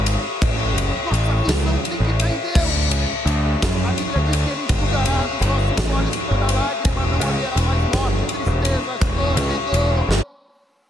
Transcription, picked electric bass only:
0.00 0.15 G#1 medium
0.42 0.76 A1 medium
0.76 0.90 F#1 loud
1.11 1.40 A1 medium
1.47 1.76 C#2 loud
2.00 2.29 A1 medium
2.55 2.89 D2 loud
2.89 3.04 C#2 loud
3.26 3.54 D2 medium
3.63 3.91 F#2 loud
4.16 4.44 D2 medium
4.69 5.05 G1 loud
5.05 5.20 E1 loud
5.41 5.69 G1 loud
5.78 6.06 A1 medium
6.31 6.59 G1 loud
6.85 7.20 E1 loud
7.20 7.34 C#2 loud
7.56 7.85 E1 medium
7.93 8.21 G1 loud
8.46 8.75 E1 loud
9.01 9.36 E1 loud
9.36 9.51 C#2 loud
9.72 10.01 E1 medium
10.08 10.23 G1 loud

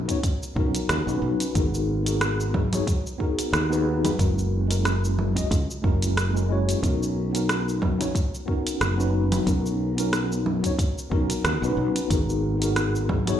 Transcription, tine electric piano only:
0.08 0.18 B3 medium
0.08 0.19 C#4 medium
0.08 0.19 D#4 medium
0.08 0.20 F#4 medium
0.08 0.20 C#5 loud
0.55 1.03 B3 medium
0.55 1.03 C#4 medium
0.55 1.04 D#4 medium
0.55 1.04 F#4 medium
0.55 1.04 A#4 loud
1.06 1.51 B3 medium
1.06 1.51 C#4 medium
1.06 1.52 D#4 medium
1.06 1.52 F#4 medium
1.06 1.53 B4 loud
1.54 2.02 B3 medium
1.54 2.02 D#4 medium
1.54 2.03 F#4 medium
1.54 2.03 G#4 medium
1.54 2.04 A#4 medium
2.05 2.67 B3 medium
2.05 2.68 D#4 medium
2.05 2.68 F#4 medium
2.05 2.69 G#4 medium
2.05 2.69 A#4 medium
2.71 2.82 B3 medium
2.71 2.82 D#4 medium
2.71 2.83 F#4 medium
2.71 2.83 G#4 medium
2.71 2.84 C#5 loud
3.18 3.66 B3 medium
3.18 3.67 D#4 medium
3.18 3.67 F#4 medium
3.18 3.67 G#4 medium
3.18 3.68 A#4 loud
3.70 4.15 B3 medium
3.70 4.15 D#4 medium
3.70 4.15 F#4 medium
3.70 4.16 G#4 medium
3.70 4.16 B4 loud
4.17 4.65 G#3 medium
4.17 4.65 C#4 medium
4.17 4.66 E4 medium
4.17 4.66 F#4 medium
4.17 4.67 A#4 medium
4.68 5.31 G#3 medium
4.68 5.31 C#4 medium
4.68 5.32 E4 medium
4.68 5.32 F#4 medium
4.68 5.33 A#4 medium
5.35 5.46 G#3 medium
5.35 5.46 C#4 medium
5.35 5.46 E4 medium
5.35 5.47 F#4 medium
5.35 5.47 D#5 loud
5.82 6.30 G#3 medium
5.82 6.30 C#4 medium
5.82 6.31 E4 medium
5.82 6.31 F#4 medium
5.82 6.32 A#4 loud
6.33 6.45 G#3 medium
6.33 6.45 C#4 medium
6.33 6.45 E4 medium
6.33 6.46 F#4 medium
6.33 6.46 A#4 medium
6.49 6.79 G#3 medium
6.49 6.79 C#4 medium
6.49 6.80 E4 medium
6.49 6.80 F#4 medium
6.49 6.81 C#5 loud
6.82 7.29 B3 medium
6.82 7.30 C#4 medium
6.82 7.30 D#4 medium
6.82 7.30 F#4 medium
6.82 7.31 A#4 medium
7.33 7.95 B3 medium
7.33 7.96 C#4 medium
7.33 7.96 D#4 medium
7.33 7.96 F#4 medium
7.33 7.97 A#4 medium
7.98 8.10 B3 medium
7.98 8.10 C#4 medium
7.98 8.10 D#4 medium
7.98 8.11 F#4 medium
7.98 8.11 C#5 loud
8.46 8.94 B3 medium
8.46 8.94 C#4 medium
8.46 8.94 D#4 medium
8.46 8.95 F#4 medium
8.46 8.95 A#4 loud
8.97 9.42 B3 medium
8.97 9.43 C#4 medium
8.97 9.43 D#4 medium
8.97 9.43 F#4 medium
8.97 9.44 B4 loud
9.45 9.93 B3 medium
9.45 9.93 C#4 medium
9.45 9.94 D#4 medium
9.45 9.94 F#4 medium
9.45 9.94 A#4 medium
9.96 10.58 B3 medium
9.96 10.59 C#4 medium
9.96 10.59 D#4 medium
9.96 10.60 F#4 medium
9.96 10.60 A#4 medium
10.63 10.74 B3 medium
10.63 10.74 C#4 medium
10.63 10.74 D#4 medium
10.63 10.75 F#4 medium
10.63 10.75 C#5 loud
11.10 11.58 B3 medium
11.10 11.58 C#4 medium
11.10 11.58 D#4 medium
11.10 11.59 F#4 medium
11.10 11.59 A#4 loud
11.62 12.06 B3 medium
11.62 12.07 C#4 medium
11.62 12.07 D#4 medium
11.62 12.08 F#4 medium
11.62 12.08 B4 loud
12.08 12.56 B3 medium
12.08 12.57 D#4 medium
12.08 12.57 F#4 medium
12.08 12.58 G#4 medium
12.08 12.58 A#4 medium
12.60 13.22 B3 medium
12.60 13.23 D#4 medium
12.60 13.23 F#4 medium
12.60 13.24 G#4 medium
12.60 13.24 A#4 medium
13.25 13.37 B3 medium
13.25 13.37 D#4 medium
13.25 13.38 F#4 medium
13.25 13.38 G#4 medium
13.25 13.39 C#5 loud

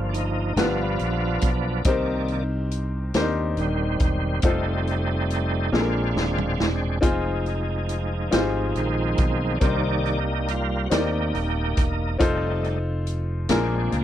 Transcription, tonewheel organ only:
0.00 0.53 F3 medium
0.09 0.15 D4 medium
0.14 0.58 D#4 loud
0.58 1.83 F3 medium
0.58 1.84 B3 medium
0.58 1.84 D4 medium
0.58 1.50 F4 loud
1.86 2.43 D#3 medium
1.86 2.44 A#3 medium
1.86 2.44 D5 medium
3.59 4.41 D#3 medium
3.59 4.41 G3 medium
3.59 4.44 C4 medium
4.45 5.70 G3 medium
4.45 5.71 A3 medium
4.45 5.70 C4 medium
4.45 5.32 D#4 medium
5.33 5.76 D#4 medium
5.72 6.99 G#3 medium
5.72 6.99 C4 soft
5.72 6.99 D4 medium
5.72 6.66 F4 medium
7.04 9.58 F3 medium
7.04 8.76 G#3 soft
7.04 9.59 D#4 medium
8.77 9.59 D#3 medium
8.77 9.59 G#3 medium
8.77 9.58 C4 medium
9.55 9.62 D4 medium
9.62 10.19 D#3 medium
9.62 10.88 G3 medium
9.62 10.88 A#3 medium
9.62 10.52 D#4 loud
9.62 10.20 D5 medium
10.51 10.87 F4 loud
10.86 10.92 F#4 medium
10.92 12.17 A#3 medium
10.92 12.18 D#4 medium
10.92 11.86 G4 medium
12.21 12.78 G3 medium
12.21 12.79 A3 soft
12.21 12.79 D#4 medium
13.50 14.03 G#3 medium
13.50 14.03 C4 medium
13.50 14.03 D4 medium
13.93 14.03 A#3 medium

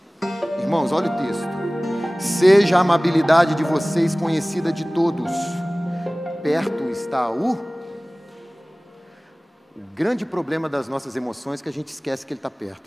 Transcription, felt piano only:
0.42 0.99 D5 medium
1.03 1.79 F5 medium
2.04 2.60 G5 medium
2.63 3.20 F5 medium
3.24 3.43 G5 medium
3.64 4.21 D#5 medium
4.25 5.01 G5 medium
5.25 6.02 F5 medium
6.06 6.25 C5 medium
6.67 7.83 A#4 medium

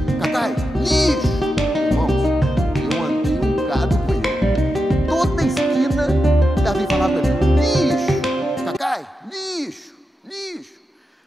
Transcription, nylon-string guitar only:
0.08 0.17 C4 medium
0.24 0.41 D#4 medium
0.41 0.50 C4 medium
0.57 0.74 C4 medium
0.75 0.90 G4 medium
0.91 1.07 D#4 medium
1.08 1.23 C5 medium
1.24 1.40 G4 medium
1.42 1.50 G4 loud
1.57 1.73 D4 medium
1.75 1.90 D#4 loud
1.91 2.08 C4 medium
2.09 2.23 G4 loud
2.24 2.40 D#4 medium
2.42 2.57 C5 medium
2.58 2.74 F4 medium
2.76 2.84 G4 medium
2.91 3.08 C5 medium
3.09 3.23 D#4 medium
3.24 3.41 C4 medium
3.42 3.57 G4 loud
3.58 3.73 C5 medium
3.75 3.90 G4 medium
3.91 4.08 F4 medium
4.08 4.17 G4 loud
4.24 4.41 C5 medium
4.42 4.56 G3 medium
4.57 4.73 D#4 medium
4.75 4.90 G4 loud
4.91 5.07 C4 medium
5.08 5.23 C5 medium
5.24 5.40 G4 medium
5.42 5.51 C4 medium
5.57 5.74 D4 medium
5.75 5.84 C4 medium
5.91 6.08 C4 medium
6.09 6.23 G4 medium
6.24 6.40 D4 medium
6.42 6.57 C5 medium
6.57 6.73 G4 medium
6.75 6.84 G4 loud
6.90 7.07 D4 medium
7.08 7.23 D4 loud
7.24 7.41 C4 medium
7.41 7.56 G4 loud
7.57 7.73 D4 medium
7.75 7.90 C5 medium
7.90 8.07 F4 medium
8.08 8.17 G4 loud
8.24 8.41 C5 medium
8.42 8.56 D4 medium
8.57 8.74 C4 medium

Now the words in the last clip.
Cacai, lixo. Irmãos, eu andei um cado com ele. Toda esquina, Davi falava para mim: lixo. Cacai, lixo, lixo.